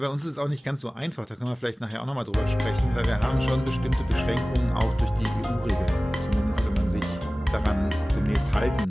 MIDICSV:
0, 0, Header, 1, 6, 480
1, 0, Start_track
1, 0, Key_signature, -4, "major"
1, 0, Tempo, 442152
1, 626, Time_signature, 4, 2, 24, 8
1, 9609, End_track
2, 0, Start_track
2, 0, Title_t, "Grand piano"
2, 0, Program_c, 0, 0
2, 2541, Note_on_c, 0, 60, 74
2, 2546, Note_on_c, 0, 44, 69
2, 2546, Note_on_c, 0, 67, 70
2, 2547, Note_on_c, 0, 68, 67
2, 2552, Note_on_c, 0, 75, 87
2, 2827, Note_on_c, 0, 80, 56
2, 2829, Note_off_c, 0, 75, 0
2, 3017, Note_off_c, 0, 80, 0
2, 3023, Note_on_c, 0, 79, 58
2, 3262, Note_off_c, 0, 44, 0
2, 3290, Note_off_c, 0, 60, 0
2, 3290, Note_off_c, 0, 79, 0
2, 3293, Note_off_c, 0, 67, 0
2, 3293, Note_off_c, 0, 68, 0
2, 3311, Note_on_c, 0, 75, 53
2, 3503, Note_on_c, 0, 60, 81
2, 3509, Note_on_c, 0, 48, 63
2, 3509, Note_on_c, 0, 67, 71
2, 3512, Note_on_c, 0, 70, 72
2, 3515, Note_on_c, 0, 76, 86
2, 3764, Note_off_c, 0, 75, 0
2, 3986, Note_on_c, 0, 84, 60
2, 4097, Note_off_c, 0, 60, 0
2, 4100, Note_off_c, 0, 67, 0
2, 4101, Note_off_c, 0, 70, 0
2, 4103, Note_off_c, 0, 76, 0
2, 4224, Note_off_c, 0, 48, 0
2, 4252, Note_off_c, 0, 84, 0
2, 4271, Note_on_c, 0, 82, 59
2, 4468, Note_on_c, 0, 60, 77
2, 4469, Note_on_c, 0, 65, 71
2, 4473, Note_on_c, 0, 68, 72
2, 4478, Note_on_c, 0, 73, 69
2, 4532, Note_on_c, 0, 75, 85
2, 4539, Note_off_c, 0, 73, 0
2, 4725, Note_off_c, 0, 82, 0
2, 5214, Note_off_c, 0, 60, 0
2, 5214, Note_off_c, 0, 65, 0
2, 5216, Note_off_c, 0, 68, 0
2, 5228, Note_on_c, 0, 82, 59
2, 5246, Note_off_c, 0, 75, 0
2, 5414, Note_off_c, 0, 82, 0
2, 5427, Note_on_c, 0, 80, 70
2, 5687, Note_off_c, 0, 80, 0
2, 5708, Note_on_c, 0, 80, 65
2, 5894, Note_off_c, 0, 80, 0
2, 5908, Note_on_c, 0, 77, 66
2, 5909, Note_on_c, 0, 87, 64
2, 6167, Note_off_c, 0, 77, 0
2, 6173, Note_off_c, 0, 87, 0
2, 6185, Note_on_c, 0, 80, 58
2, 6187, Note_on_c, 0, 75, 61
2, 6373, Note_off_c, 0, 75, 0
2, 6385, Note_on_c, 0, 60, 74
2, 6389, Note_on_c, 0, 68, 67
2, 6391, Note_on_c, 0, 70, 69
2, 6394, Note_on_c, 0, 74, 81
2, 6641, Note_off_c, 0, 80, 0
2, 7132, Note_off_c, 0, 60, 0
2, 7134, Note_off_c, 0, 68, 0
2, 7135, Note_off_c, 0, 70, 0
2, 7137, Note_off_c, 0, 74, 0
2, 7636, Note_on_c, 0, 74, 59
2, 7822, Note_off_c, 0, 74, 0
2, 7837, Note_on_c, 0, 72, 60
2, 8098, Note_off_c, 0, 72, 0
2, 8120, Note_on_c, 0, 80, 52
2, 8313, Note_on_c, 0, 61, 77
2, 8317, Note_on_c, 0, 51, 67
2, 8317, Note_on_c, 0, 65, 71
2, 8320, Note_on_c, 0, 67, 67
2, 8323, Note_on_c, 0, 75, 81
2, 8569, Note_off_c, 0, 80, 0
2, 8795, Note_off_c, 0, 75, 0
2, 8798, Note_on_c, 0, 73, 57
2, 9028, Note_off_c, 0, 51, 0
2, 9056, Note_off_c, 0, 61, 0
2, 9058, Note_off_c, 0, 65, 0
2, 9058, Note_off_c, 0, 73, 0
2, 9060, Note_off_c, 0, 67, 0
2, 9075, Note_on_c, 0, 77, 56
2, 9273, Note_on_c, 0, 60, 78
2, 9273, Note_on_c, 0, 68, 77
2, 9277, Note_on_c, 0, 48, 66
2, 9279, Note_on_c, 0, 70, 75
2, 9281, Note_on_c, 0, 76, 84
2, 9527, Note_off_c, 0, 77, 0
2, 9609, Note_off_c, 0, 48, 0
2, 9609, Note_off_c, 0, 60, 0
2, 9609, Note_off_c, 0, 68, 0
2, 9609, Note_off_c, 0, 70, 0
2, 9609, Note_off_c, 0, 76, 0
2, 9609, End_track
3, 0, Start_track
3, 0, Title_t, "French horn section"
3, 0, Program_c, 1, 60
3, 2544, Note_on_c, 1, 63, 59
3, 2545, Note_on_c, 1, 56, 56
3, 2547, Note_on_c, 1, 72, 65
3, 3496, Note_off_c, 1, 56, 0
3, 3496, Note_off_c, 1, 63, 0
3, 3497, Note_off_c, 1, 72, 0
3, 3509, Note_on_c, 1, 64, 61
3, 3512, Note_on_c, 1, 70, 54
3, 3512, Note_on_c, 1, 72, 69
3, 4458, Note_off_c, 1, 64, 0
3, 4460, Note_off_c, 1, 70, 0
3, 4464, Note_on_c, 1, 63, 63
3, 4464, Note_on_c, 1, 68, 59
3, 4465, Note_on_c, 1, 65, 59
3, 6366, Note_off_c, 1, 63, 0
3, 6367, Note_off_c, 1, 65, 0
3, 6394, Note_on_c, 1, 70, 56
3, 6398, Note_on_c, 1, 62, 64
3, 8266, Note_off_c, 1, 72, 0
3, 8267, Note_off_c, 1, 68, 0
3, 8291, Note_off_c, 1, 70, 0
3, 8294, Note_off_c, 1, 62, 0
3, 8308, Note_on_c, 1, 73, 68
3, 8310, Note_on_c, 1, 67, 55
3, 8311, Note_on_c, 1, 63, 59
3, 8311, Note_on_c, 1, 65, 58
3, 9258, Note_off_c, 1, 73, 0
3, 9259, Note_off_c, 1, 63, 0
3, 9259, Note_off_c, 1, 65, 0
3, 9259, Note_off_c, 1, 67, 0
3, 9271, Note_on_c, 1, 64, 61
3, 9273, Note_on_c, 1, 72, 62
3, 9274, Note_on_c, 1, 70, 57
3, 9277, Note_on_c, 1, 68, 54
3, 9609, Note_off_c, 1, 64, 0
3, 9609, Note_off_c, 1, 68, 0
3, 9609, Note_off_c, 1, 70, 0
3, 9609, Note_off_c, 1, 72, 0
3, 9609, End_track
4, 0, Start_track
4, 0, Title_t, "Tonewheel organ"
4, 0, Program_c, 2, 16
4, 2546, Note_on_c, 2, 60, 57
4, 2548, Note_on_c, 2, 51, 60
4, 2548, Note_on_c, 2, 79, 64
4, 2549, Note_on_c, 2, 56, 56
4, 3498, Note_off_c, 2, 51, 0
4, 3498, Note_off_c, 2, 56, 0
4, 3502, Note_on_c, 2, 52, 55
4, 3502, Note_on_c, 2, 58, 52
4, 4448, Note_off_c, 2, 79, 0
4, 4455, Note_off_c, 2, 52, 0
4, 4455, Note_off_c, 2, 58, 0
4, 4457, Note_on_c, 2, 53, 55
4, 4457, Note_on_c, 2, 65, 70
4, 4459, Note_on_c, 2, 51, 66
4, 4459, Note_on_c, 2, 56, 57
4, 6348, Note_off_c, 2, 60, 0
4, 6362, Note_off_c, 2, 53, 0
4, 6363, Note_off_c, 2, 51, 0
4, 6364, Note_off_c, 2, 56, 0
4, 6388, Note_on_c, 2, 50, 61
4, 6389, Note_on_c, 2, 56, 56
4, 6389, Note_on_c, 2, 60, 61
4, 6391, Note_on_c, 2, 58, 56
4, 8289, Note_off_c, 2, 50, 0
4, 8289, Note_off_c, 2, 56, 0
4, 8289, Note_off_c, 2, 60, 0
4, 8308, Note_on_c, 2, 61, 60
4, 8309, Note_on_c, 2, 51, 64
4, 8309, Note_on_c, 2, 55, 57
4, 9219, Note_off_c, 2, 65, 0
4, 9258, Note_off_c, 2, 51, 0
4, 9258, Note_off_c, 2, 55, 0
4, 9258, Note_off_c, 2, 61, 0
4, 9274, Note_on_c, 2, 52, 57
4, 9274, Note_on_c, 2, 56, 54
4, 9276, Note_on_c, 2, 60, 53
4, 9277, Note_on_c, 2, 79, 64
4, 9609, Note_off_c, 2, 52, 0
4, 9609, Note_off_c, 2, 56, 0
4, 9609, Note_off_c, 2, 58, 0
4, 9609, Note_off_c, 2, 60, 0
4, 9609, Note_off_c, 2, 79, 0
4, 9609, End_track
5, 0, Start_track
5, 0, Title_t, "Fingered electric bass"
5, 0, Program_c, 3, 33
5, 2543, Note_on_c, 3, 32, 85
5, 2953, Note_off_c, 3, 32, 0
5, 3024, Note_on_c, 3, 34, 81
5, 3433, Note_off_c, 3, 34, 0
5, 3499, Note_on_c, 3, 36, 86
5, 3910, Note_off_c, 3, 36, 0
5, 3986, Note_on_c, 3, 34, 80
5, 4224, Note_off_c, 3, 34, 0
5, 4261, Note_on_c, 3, 28, 69
5, 4434, Note_off_c, 3, 28, 0
5, 4465, Note_on_c, 3, 29, 89
5, 4874, Note_off_c, 3, 29, 0
5, 4946, Note_on_c, 3, 34, 74
5, 5354, Note_off_c, 3, 34, 0
5, 5421, Note_on_c, 3, 32, 97
5, 5831, Note_off_c, 3, 32, 0
5, 5907, Note_on_c, 3, 31, 81
5, 6144, Note_off_c, 3, 31, 0
5, 6182, Note_on_c, 3, 28, 86
5, 6354, Note_off_c, 3, 28, 0
5, 6386, Note_on_c, 3, 29, 90
5, 6794, Note_off_c, 3, 29, 0
5, 6869, Note_on_c, 3, 38, 78
5, 7276, Note_off_c, 3, 38, 0
5, 7343, Note_on_c, 3, 41, 84
5, 7752, Note_off_c, 3, 41, 0
5, 7832, Note_on_c, 3, 38, 80
5, 8068, Note_off_c, 3, 38, 0
5, 8110, Note_on_c, 3, 38, 77
5, 8279, Note_off_c, 3, 38, 0
5, 8312, Note_on_c, 3, 39, 92
5, 8718, Note_off_c, 3, 39, 0
5, 8793, Note_on_c, 3, 37, 78
5, 9198, Note_off_c, 3, 37, 0
5, 9263, Note_on_c, 3, 36, 90
5, 9609, Note_off_c, 3, 36, 0
5, 9609, End_track
6, 0, Start_track
6, 0, Title_t, "Drums"
6, 625, Note_on_c, 9, 42, 50
6, 734, Note_off_c, 9, 42, 0
6, 1105, Note_on_c, 9, 42, 52
6, 1213, Note_off_c, 9, 42, 0
6, 1583, Note_on_c, 9, 42, 47
6, 1691, Note_off_c, 9, 42, 0
6, 2065, Note_on_c, 9, 42, 53
6, 2174, Note_off_c, 9, 42, 0
6, 2542, Note_on_c, 9, 36, 94
6, 2542, Note_on_c, 9, 42, 88
6, 2650, Note_off_c, 9, 36, 0
6, 2651, Note_off_c, 9, 42, 0
6, 2821, Note_on_c, 9, 37, 98
6, 2826, Note_on_c, 9, 42, 71
6, 2930, Note_off_c, 9, 37, 0
6, 2935, Note_off_c, 9, 42, 0
6, 3024, Note_on_c, 9, 36, 76
6, 3027, Note_on_c, 9, 42, 86
6, 3132, Note_off_c, 9, 36, 0
6, 3135, Note_off_c, 9, 42, 0
6, 3303, Note_on_c, 9, 37, 104
6, 3304, Note_on_c, 9, 36, 81
6, 3308, Note_on_c, 9, 42, 66
6, 3411, Note_off_c, 9, 37, 0
6, 3413, Note_off_c, 9, 36, 0
6, 3416, Note_off_c, 9, 42, 0
6, 3498, Note_on_c, 9, 36, 87
6, 3510, Note_on_c, 9, 42, 64
6, 3607, Note_off_c, 9, 36, 0
6, 3619, Note_off_c, 9, 42, 0
6, 3777, Note_on_c, 9, 37, 100
6, 3779, Note_on_c, 9, 42, 77
6, 3886, Note_off_c, 9, 37, 0
6, 3888, Note_off_c, 9, 42, 0
6, 3980, Note_on_c, 9, 42, 82
6, 4088, Note_off_c, 9, 42, 0
6, 4261, Note_on_c, 9, 36, 80
6, 4262, Note_on_c, 9, 42, 69
6, 4264, Note_on_c, 9, 37, 93
6, 4370, Note_off_c, 9, 36, 0
6, 4371, Note_off_c, 9, 42, 0
6, 4373, Note_off_c, 9, 37, 0
6, 4464, Note_on_c, 9, 36, 98
6, 4466, Note_on_c, 9, 42, 81
6, 4573, Note_off_c, 9, 36, 0
6, 4574, Note_off_c, 9, 42, 0
6, 4744, Note_on_c, 9, 37, 102
6, 4749, Note_on_c, 9, 42, 71
6, 4853, Note_off_c, 9, 37, 0
6, 4857, Note_off_c, 9, 42, 0
6, 4945, Note_on_c, 9, 36, 82
6, 4945, Note_on_c, 9, 42, 83
6, 5053, Note_off_c, 9, 42, 0
6, 5054, Note_off_c, 9, 36, 0
6, 5221, Note_on_c, 9, 37, 104
6, 5225, Note_on_c, 9, 36, 86
6, 5227, Note_on_c, 9, 42, 64
6, 5330, Note_off_c, 9, 37, 0
6, 5333, Note_off_c, 9, 36, 0
6, 5335, Note_off_c, 9, 42, 0
6, 5419, Note_on_c, 9, 36, 95
6, 5430, Note_on_c, 9, 42, 63
6, 5528, Note_off_c, 9, 36, 0
6, 5538, Note_off_c, 9, 42, 0
6, 5701, Note_on_c, 9, 37, 100
6, 5702, Note_on_c, 9, 42, 78
6, 5809, Note_off_c, 9, 37, 0
6, 5811, Note_off_c, 9, 42, 0
6, 5902, Note_on_c, 9, 42, 82
6, 6010, Note_off_c, 9, 42, 0
6, 6182, Note_on_c, 9, 36, 79
6, 6182, Note_on_c, 9, 42, 72
6, 6184, Note_on_c, 9, 37, 98
6, 6291, Note_off_c, 9, 36, 0
6, 6291, Note_off_c, 9, 42, 0
6, 6292, Note_off_c, 9, 37, 0
6, 6384, Note_on_c, 9, 42, 85
6, 6385, Note_on_c, 9, 36, 101
6, 6493, Note_off_c, 9, 36, 0
6, 6493, Note_off_c, 9, 42, 0
6, 6666, Note_on_c, 9, 37, 110
6, 6671, Note_on_c, 9, 42, 66
6, 6775, Note_off_c, 9, 37, 0
6, 6779, Note_off_c, 9, 42, 0
6, 6867, Note_on_c, 9, 36, 78
6, 6869, Note_on_c, 9, 42, 83
6, 6976, Note_off_c, 9, 36, 0
6, 6977, Note_off_c, 9, 42, 0
6, 7144, Note_on_c, 9, 37, 99
6, 7148, Note_on_c, 9, 36, 85
6, 7149, Note_on_c, 9, 42, 62
6, 7252, Note_off_c, 9, 37, 0
6, 7256, Note_off_c, 9, 36, 0
6, 7257, Note_off_c, 9, 42, 0
6, 7342, Note_on_c, 9, 36, 88
6, 7348, Note_on_c, 9, 42, 67
6, 7451, Note_off_c, 9, 36, 0
6, 7457, Note_off_c, 9, 42, 0
6, 7622, Note_on_c, 9, 37, 103
6, 7624, Note_on_c, 9, 42, 77
6, 7731, Note_off_c, 9, 37, 0
6, 7732, Note_off_c, 9, 42, 0
6, 7828, Note_on_c, 9, 42, 77
6, 7936, Note_off_c, 9, 42, 0
6, 8107, Note_on_c, 9, 36, 81
6, 8108, Note_on_c, 9, 42, 67
6, 8110, Note_on_c, 9, 37, 100
6, 8215, Note_off_c, 9, 36, 0
6, 8216, Note_off_c, 9, 42, 0
6, 8218, Note_off_c, 9, 37, 0
6, 8310, Note_on_c, 9, 36, 98
6, 8313, Note_on_c, 9, 42, 86
6, 8419, Note_off_c, 9, 36, 0
6, 8422, Note_off_c, 9, 42, 0
6, 8592, Note_on_c, 9, 37, 104
6, 8597, Note_on_c, 9, 42, 68
6, 8701, Note_off_c, 9, 37, 0
6, 8705, Note_off_c, 9, 42, 0
6, 8791, Note_on_c, 9, 36, 77
6, 8794, Note_on_c, 9, 42, 78
6, 8900, Note_off_c, 9, 36, 0
6, 8902, Note_off_c, 9, 42, 0
6, 9068, Note_on_c, 9, 37, 93
6, 9070, Note_on_c, 9, 36, 80
6, 9073, Note_on_c, 9, 42, 64
6, 9176, Note_off_c, 9, 37, 0
6, 9178, Note_off_c, 9, 36, 0
6, 9182, Note_off_c, 9, 42, 0
6, 9263, Note_on_c, 9, 36, 93
6, 9273, Note_on_c, 9, 42, 62
6, 9372, Note_off_c, 9, 36, 0
6, 9381, Note_off_c, 9, 42, 0
6, 9540, Note_on_c, 9, 37, 100
6, 9541, Note_on_c, 9, 42, 78
6, 9609, Note_off_c, 9, 37, 0
6, 9609, Note_off_c, 9, 42, 0
6, 9609, End_track
0, 0, End_of_file